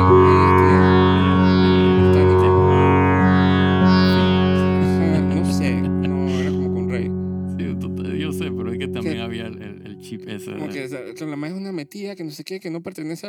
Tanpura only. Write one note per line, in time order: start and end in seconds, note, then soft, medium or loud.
0.00 1.96 F#2 soft
0.00 0.70 F#3 medium
0.08 2.56 C#3 medium
0.70 1.34 F#3 soft
1.34 3.20 F#3 medium
1.97 9.12 F#2 medium
2.57 9.72 C#3 medium
3.20 3.81 F#3 soft
3.81 10.58 F#3 medium